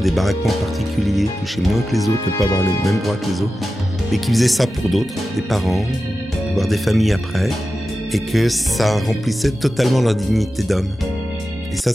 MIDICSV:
0, 0, Header, 1, 6, 480
1, 0, Start_track
1, 0, Key_signature, -4, "major"
1, 0, Tempo, 780234
1, 1013, Time_signature, 6, 3, 24, 8
1, 7260, End_track
2, 0, Start_track
2, 0, Title_t, "String section"
2, 0, Program_c, 0, 48
2, 62, Note_on_c, 0, 70, 92
2, 67, Note_on_c, 0, 61, 69
2, 67, Note_on_c, 0, 67, 64
2, 513, Note_off_c, 0, 70, 0
2, 756, Note_off_c, 0, 61, 0
2, 756, Note_off_c, 0, 67, 0
2, 785, Note_on_c, 0, 68, 95
2, 891, Note_off_c, 0, 68, 0
2, 1023, Note_on_c, 0, 60, 89
2, 1023, Note_on_c, 0, 68, 127
2, 1024, Note_on_c, 0, 63, 98
2, 2194, Note_off_c, 0, 60, 0
2, 2194, Note_off_c, 0, 68, 0
2, 2195, Note_off_c, 0, 63, 0
2, 7260, End_track
3, 0, Start_track
3, 0, Title_t, "Grand piano"
3, 0, Program_c, 1, 0
3, 0, Control_c, 1, 64, 127
3, 0, Note_on_c, 1, 51, 61
3, 0, Note_on_c, 1, 56, 76
3, 0, Note_on_c, 1, 58, 74
3, 0, Note_on_c, 1, 61, 73
3, 0, Note_on_c, 1, 63, 71
3, 0, Note_on_c, 1, 70, 86
3, 271, Note_off_c, 1, 51, 0
3, 280, Note_on_c, 1, 55, 75
3, 284, Note_off_c, 1, 58, 0
3, 284, Note_on_c, 1, 58, 72
3, 289, Note_off_c, 1, 61, 0
3, 289, Note_on_c, 1, 61, 70
3, 291, Note_on_c, 1, 51, 65
3, 296, Note_off_c, 1, 63, 0
3, 296, Note_on_c, 1, 63, 67
3, 301, Control_c, 1, 64, 0
3, 302, Note_off_c, 1, 70, 0
3, 302, Note_on_c, 1, 70, 83
3, 306, Note_off_c, 1, 56, 0
3, 420, Control_c, 1, 64, 127
3, 756, Note_off_c, 1, 55, 0
3, 758, Note_off_c, 1, 58, 0
3, 761, Note_off_c, 1, 61, 0
3, 764, Note_off_c, 1, 63, 0
3, 767, Note_off_c, 1, 70, 0
3, 988, Note_off_c, 1, 51, 0
3, 1002, Note_on_c, 1, 56, 77
3, 1006, Note_on_c, 1, 60, 71
3, 1011, Note_on_c, 1, 44, 62
3, 1012, Note_on_c, 1, 63, 72
3, 1017, Note_on_c, 1, 79, 74
3, 1022, Control_c, 1, 64, 0
3, 1025, Note_on_c, 1, 72, 85
3, 1113, Control_c, 1, 64, 127
3, 1478, Note_off_c, 1, 56, 0
3, 1479, Note_off_c, 1, 60, 0
3, 1482, Note_off_c, 1, 63, 0
3, 1485, Note_off_c, 1, 79, 0
3, 1489, Note_off_c, 1, 72, 0
3, 1708, Note_off_c, 1, 44, 0
3, 1719, Note_on_c, 1, 68, 91
3, 1725, Note_on_c, 1, 60, 78
3, 1730, Note_on_c, 1, 63, 78
3, 1737, Note_on_c, 1, 79, 78
3, 1741, Note_on_c, 1, 70, 72
3, 1777, Note_off_c, 1, 70, 0
3, 1781, Note_on_c, 1, 72, 96
3, 2196, Note_off_c, 1, 68, 0
3, 2199, Note_off_c, 1, 60, 0
3, 2201, Note_off_c, 1, 63, 0
3, 2205, Note_off_c, 1, 79, 0
3, 2227, Note_off_c, 1, 72, 0
3, 2443, Note_on_c, 1, 56, 76
3, 2450, Note_on_c, 1, 60, 68
3, 2453, Note_on_c, 1, 44, 64
3, 2458, Note_on_c, 1, 67, 73
3, 2461, Control_c, 1, 64, 0
3, 2464, Note_on_c, 1, 70, 83
3, 2569, Control_c, 1, 64, 127
3, 2918, Note_off_c, 1, 56, 0
3, 2922, Note_off_c, 1, 60, 0
3, 2926, Note_off_c, 1, 67, 0
3, 2928, Note_off_c, 1, 70, 0
3, 3149, Note_off_c, 1, 44, 0
3, 3165, Note_on_c, 1, 68, 61
3, 3172, Note_on_c, 1, 60, 57
3, 3178, Note_on_c, 1, 67, 55
3, 3187, Note_on_c, 1, 72, 72
3, 3639, Note_off_c, 1, 68, 0
3, 3642, Note_off_c, 1, 60, 0
3, 3645, Note_off_c, 1, 67, 0
3, 3650, Note_off_c, 1, 72, 0
3, 3887, Note_on_c, 1, 57, 71
3, 3892, Note_on_c, 1, 63, 62
3, 3901, Control_c, 1, 64, 0
3, 3901, Note_on_c, 1, 65, 63
3, 3905, Note_on_c, 1, 73, 82
3, 4012, Control_c, 1, 64, 127
3, 4359, Note_off_c, 1, 57, 0
3, 4362, Note_off_c, 1, 63, 0
3, 4367, Note_off_c, 1, 65, 0
3, 4369, Note_off_c, 1, 73, 0
3, 4601, Note_on_c, 1, 56, 51
3, 4608, Note_on_c, 1, 63, 61
3, 4614, Note_on_c, 1, 65, 61
3, 4624, Note_on_c, 1, 75, 70
3, 4643, Note_on_c, 1, 57, 62
3, 4647, Note_off_c, 1, 56, 0
3, 5080, Note_off_c, 1, 63, 0
3, 5083, Note_off_c, 1, 65, 0
3, 5088, Note_off_c, 1, 75, 0
3, 5097, Note_off_c, 1, 57, 0
3, 5322, Note_on_c, 1, 56, 78
3, 5329, Note_on_c, 1, 61, 62
3, 5330, Note_on_c, 1, 46, 59
3, 5335, Note_on_c, 1, 63, 64
3, 5340, Control_c, 1, 64, 0
3, 5343, Note_on_c, 1, 70, 64
3, 5377, Note_off_c, 1, 70, 0
3, 5383, Note_on_c, 1, 72, 76
3, 5447, Control_c, 1, 64, 127
3, 5796, Note_off_c, 1, 56, 0
3, 5800, Note_off_c, 1, 61, 0
3, 5803, Note_off_c, 1, 63, 0
3, 5827, Note_off_c, 1, 72, 0
3, 6026, Note_off_c, 1, 46, 0
3, 6036, Note_on_c, 1, 56, 70
3, 6041, Note_on_c, 1, 61, 67
3, 6050, Note_on_c, 1, 63, 59
3, 6057, Note_on_c, 1, 70, 61
3, 6094, Note_off_c, 1, 70, 0
3, 6098, Note_on_c, 1, 72, 73
3, 6513, Note_off_c, 1, 56, 0
3, 6515, Note_off_c, 1, 61, 0
3, 6520, Note_off_c, 1, 63, 0
3, 6544, Note_off_c, 1, 72, 0
3, 6758, Note_on_c, 1, 56, 74
3, 6765, Note_on_c, 1, 61, 71
3, 6769, Note_on_c, 1, 51, 55
3, 6771, Note_on_c, 1, 63, 68
3, 6779, Note_on_c, 1, 70, 81
3, 6781, Control_c, 1, 64, 0
3, 6898, Control_c, 1, 64, 127
3, 7233, Note_off_c, 1, 56, 0
3, 7237, Note_off_c, 1, 61, 0
3, 7240, Note_off_c, 1, 63, 0
3, 7244, Note_off_c, 1, 70, 0
3, 7260, Note_off_c, 1, 51, 0
3, 7260, End_track
4, 0, Start_track
4, 0, Title_t, "Tonewheel organ"
4, 0, Program_c, 2, 16
4, 0, Note_on_c, 2, 56, 65
4, 0, Note_on_c, 2, 58, 67
4, 0, Note_on_c, 2, 61, 60
4, 0, Note_on_c, 2, 63, 58
4, 0, Note_on_c, 2, 70, 75
4, 292, Note_off_c, 2, 61, 0
4, 293, Note_off_c, 2, 56, 0
4, 293, Note_off_c, 2, 63, 0
4, 294, Note_off_c, 2, 70, 0
4, 295, Note_off_c, 2, 58, 0
4, 304, Note_on_c, 2, 51, 75
4, 305, Note_on_c, 2, 58, 65
4, 307, Note_on_c, 2, 61, 64
4, 307, Note_on_c, 2, 70, 80
4, 308, Note_on_c, 2, 63, 63
4, 1015, Note_off_c, 2, 63, 0
4, 1019, Note_off_c, 2, 51, 0
4, 1020, Note_off_c, 2, 58, 0
4, 1020, Note_off_c, 2, 70, 0
4, 1021, Note_off_c, 2, 61, 0
4, 1022, Note_on_c, 2, 63, 63
4, 1023, Note_on_c, 2, 60, 61
4, 1024, Note_on_c, 2, 68, 65
4, 1024, Note_on_c, 2, 72, 72
4, 1986, Note_on_c, 2, 79, 72
4, 2203, Note_off_c, 2, 79, 0
4, 2227, Note_on_c, 2, 75, 69
4, 2434, Note_off_c, 2, 60, 0
4, 2434, Note_off_c, 2, 63, 0
4, 2435, Note_off_c, 2, 68, 0
4, 2435, Note_off_c, 2, 72, 0
4, 2444, Note_off_c, 2, 75, 0
4, 2458, Note_on_c, 2, 51, 49
4, 2463, Note_on_c, 2, 58, 44
4, 2467, Note_on_c, 2, 60, 55
4, 2939, Note_on_c, 2, 67, 90
4, 3027, Note_off_c, 2, 67, 0
4, 3135, Note_on_c, 2, 72, 65
4, 3176, Note_off_c, 2, 72, 0
4, 3180, Note_on_c, 2, 70, 88
4, 3368, Note_off_c, 2, 70, 0
4, 3375, Note_on_c, 2, 70, 67
4, 3410, Note_on_c, 2, 68, 84
4, 3416, Note_off_c, 2, 70, 0
4, 3635, Note_off_c, 2, 68, 0
4, 3653, Note_on_c, 2, 72, 90
4, 3871, Note_off_c, 2, 51, 0
4, 3874, Note_off_c, 2, 58, 0
4, 3876, Note_off_c, 2, 60, 0
4, 3894, Note_on_c, 2, 51, 54
4, 3895, Note_on_c, 2, 65, 88
4, 3896, Note_on_c, 2, 57, 48
4, 3898, Note_on_c, 2, 61, 56
4, 3901, Note_off_c, 2, 72, 0
4, 4142, Note_off_c, 2, 65, 0
4, 4150, Note_on_c, 2, 69, 87
4, 4254, Note_off_c, 2, 69, 0
4, 4384, Note_on_c, 2, 65, 85
4, 4834, Note_off_c, 2, 65, 0
4, 4860, Note_on_c, 2, 69, 85
4, 5092, Note_on_c, 2, 65, 81
4, 5103, Note_off_c, 2, 69, 0
4, 5289, Note_on_c, 2, 60, 60
4, 5296, Note_off_c, 2, 65, 0
4, 5308, Note_off_c, 2, 51, 0
4, 5310, Note_off_c, 2, 57, 0
4, 5311, Note_off_c, 2, 61, 0
4, 5320, Note_on_c, 2, 51, 50
4, 5320, Note_on_c, 2, 56, 47
4, 5325, Note_on_c, 2, 61, 80
4, 5325, Note_on_c, 2, 72, 46
4, 5332, Note_off_c, 2, 60, 0
4, 5560, Note_on_c, 2, 63, 81
4, 5577, Note_off_c, 2, 61, 0
4, 5645, Note_off_c, 2, 51, 0
4, 5645, Note_off_c, 2, 56, 0
4, 5647, Note_off_c, 2, 72, 0
4, 5807, Note_on_c, 2, 61, 85
4, 5813, Note_off_c, 2, 63, 0
4, 6045, Note_on_c, 2, 63, 93
4, 6057, Note_off_c, 2, 61, 0
4, 6155, Note_off_c, 2, 63, 0
4, 6287, Note_on_c, 2, 60, 83
4, 6476, Note_on_c, 2, 63, 64
4, 6492, Note_off_c, 2, 60, 0
4, 6520, Note_on_c, 2, 61, 83
4, 6525, Note_off_c, 2, 63, 0
4, 6756, Note_off_c, 2, 61, 0
4, 6760, Note_on_c, 2, 56, 52
4, 6761, Note_on_c, 2, 53, 57
4, 6764, Note_on_c, 2, 61, 53
4, 6955, Note_on_c, 2, 57, 53
4, 7004, Note_on_c, 2, 58, 69
4, 7005, Note_off_c, 2, 57, 0
4, 7230, Note_off_c, 2, 58, 0
4, 7260, Note_off_c, 2, 53, 0
4, 7260, Note_off_c, 2, 56, 0
4, 7260, Note_off_c, 2, 61, 0
4, 7260, End_track
5, 0, Start_track
5, 0, Title_t, "Tine electric piano"
5, 0, Program_c, 3, 4
5, 0, Note_on_c, 3, 39, 110
5, 267, Note_off_c, 3, 39, 0
5, 290, Note_on_c, 3, 39, 94
5, 747, Note_off_c, 3, 39, 0
5, 769, Note_on_c, 3, 43, 84
5, 992, Note_off_c, 3, 43, 0
5, 1013, Note_on_c, 3, 44, 106
5, 1709, Note_off_c, 3, 44, 0
5, 1729, Note_on_c, 3, 43, 99
5, 2187, Note_off_c, 3, 43, 0
5, 2211, Note_on_c, 3, 43, 77
5, 2433, Note_off_c, 3, 43, 0
5, 2452, Note_on_c, 3, 44, 89
5, 3148, Note_off_c, 3, 44, 0
5, 3172, Note_on_c, 3, 43, 86
5, 3394, Note_off_c, 3, 43, 0
5, 3412, Note_on_c, 3, 39, 75
5, 3634, Note_off_c, 3, 39, 0
5, 3649, Note_on_c, 3, 40, 67
5, 3872, Note_off_c, 3, 40, 0
5, 3891, Note_on_c, 3, 41, 89
5, 4587, Note_off_c, 3, 41, 0
5, 4607, Note_on_c, 3, 39, 84
5, 4830, Note_off_c, 3, 39, 0
5, 4842, Note_on_c, 3, 32, 88
5, 5068, Note_off_c, 3, 32, 0
5, 5085, Note_on_c, 3, 33, 84
5, 5309, Note_off_c, 3, 33, 0
5, 5331, Note_on_c, 3, 46, 103
5, 6026, Note_off_c, 3, 46, 0
5, 6045, Note_on_c, 3, 44, 81
5, 6269, Note_off_c, 3, 44, 0
5, 6285, Note_on_c, 3, 37, 82
5, 6509, Note_off_c, 3, 37, 0
5, 6524, Note_on_c, 3, 38, 74
5, 6748, Note_off_c, 3, 38, 0
5, 6771, Note_on_c, 3, 39, 100
5, 7260, Note_off_c, 3, 39, 0
5, 7260, End_track
6, 0, Start_track
6, 0, Title_t, "Drums"
6, 51, Note_on_c, 9, 36, 89
6, 51, Note_on_c, 9, 51, 46
6, 112, Note_off_c, 9, 36, 0
6, 112, Note_off_c, 9, 51, 0
6, 295, Note_on_c, 9, 51, 70
6, 298, Note_on_c, 9, 38, 109
6, 357, Note_off_c, 9, 51, 0
6, 359, Note_off_c, 9, 38, 0
6, 532, Note_on_c, 9, 51, 46
6, 593, Note_off_c, 9, 51, 0
6, 774, Note_on_c, 9, 51, 40
6, 836, Note_off_c, 9, 51, 0
6, 1014, Note_on_c, 9, 36, 104
6, 1015, Note_on_c, 9, 51, 59
6, 1076, Note_off_c, 9, 36, 0
6, 1076, Note_off_c, 9, 51, 0
6, 1253, Note_on_c, 9, 51, 37
6, 1314, Note_off_c, 9, 51, 0
6, 1492, Note_on_c, 9, 36, 89
6, 1495, Note_on_c, 9, 51, 43
6, 1554, Note_off_c, 9, 36, 0
6, 1556, Note_off_c, 9, 51, 0
6, 1743, Note_on_c, 9, 38, 55
6, 1805, Note_off_c, 9, 38, 0
6, 1865, Note_on_c, 9, 38, 61
6, 1926, Note_off_c, 9, 38, 0
6, 1984, Note_on_c, 9, 38, 82
6, 2045, Note_off_c, 9, 38, 0
6, 2096, Note_on_c, 9, 45, 72
6, 2158, Note_off_c, 9, 45, 0
6, 2225, Note_on_c, 9, 38, 99
6, 2287, Note_off_c, 9, 38, 0
6, 2336, Note_on_c, 9, 43, 101
6, 2397, Note_off_c, 9, 43, 0
6, 2454, Note_on_c, 9, 36, 87
6, 2454, Note_on_c, 9, 49, 74
6, 2515, Note_off_c, 9, 36, 0
6, 2515, Note_off_c, 9, 49, 0
6, 2694, Note_on_c, 9, 42, 33
6, 2755, Note_off_c, 9, 42, 0
6, 2931, Note_on_c, 9, 36, 80
6, 2931, Note_on_c, 9, 42, 47
6, 2993, Note_off_c, 9, 36, 0
6, 2993, Note_off_c, 9, 42, 0
6, 3179, Note_on_c, 9, 42, 75
6, 3182, Note_on_c, 9, 38, 81
6, 3240, Note_off_c, 9, 42, 0
6, 3243, Note_off_c, 9, 38, 0
6, 3416, Note_on_c, 9, 42, 49
6, 3477, Note_off_c, 9, 42, 0
6, 3652, Note_on_c, 9, 42, 44
6, 3713, Note_off_c, 9, 42, 0
6, 3890, Note_on_c, 9, 42, 62
6, 3891, Note_on_c, 9, 36, 92
6, 3951, Note_off_c, 9, 42, 0
6, 3953, Note_off_c, 9, 36, 0
6, 4132, Note_on_c, 9, 42, 40
6, 4194, Note_off_c, 9, 42, 0
6, 4369, Note_on_c, 9, 36, 79
6, 4370, Note_on_c, 9, 42, 45
6, 4430, Note_off_c, 9, 36, 0
6, 4431, Note_off_c, 9, 42, 0
6, 4615, Note_on_c, 9, 42, 77
6, 4618, Note_on_c, 9, 38, 87
6, 4677, Note_off_c, 9, 42, 0
6, 4679, Note_off_c, 9, 38, 0
6, 4851, Note_on_c, 9, 42, 47
6, 4912, Note_off_c, 9, 42, 0
6, 5090, Note_on_c, 9, 42, 41
6, 5152, Note_off_c, 9, 42, 0
6, 5330, Note_on_c, 9, 36, 96
6, 5330, Note_on_c, 9, 42, 60
6, 5391, Note_off_c, 9, 36, 0
6, 5392, Note_off_c, 9, 42, 0
6, 5568, Note_on_c, 9, 42, 39
6, 5629, Note_off_c, 9, 42, 0
6, 5808, Note_on_c, 9, 36, 78
6, 5809, Note_on_c, 9, 42, 50
6, 5870, Note_off_c, 9, 36, 0
6, 5870, Note_off_c, 9, 42, 0
6, 6052, Note_on_c, 9, 42, 72
6, 6055, Note_on_c, 9, 38, 97
6, 6114, Note_off_c, 9, 42, 0
6, 6117, Note_off_c, 9, 38, 0
6, 6293, Note_on_c, 9, 42, 50
6, 6355, Note_off_c, 9, 42, 0
6, 6532, Note_on_c, 9, 42, 45
6, 6593, Note_off_c, 9, 42, 0
6, 6772, Note_on_c, 9, 36, 92
6, 6773, Note_on_c, 9, 42, 67
6, 6834, Note_off_c, 9, 36, 0
6, 6834, Note_off_c, 9, 42, 0
6, 7012, Note_on_c, 9, 42, 37
6, 7074, Note_off_c, 9, 42, 0
6, 7260, End_track
0, 0, End_of_file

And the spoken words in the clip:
des baraquements particuliers, toucher moins que les autres, ne pas avoir les mêmes droits que les autres, mais qu'ils faisaient ça pour d'autres, des parents, voir des familles après, et que ça remplissait totalement leur dignité d'homme. Et ça,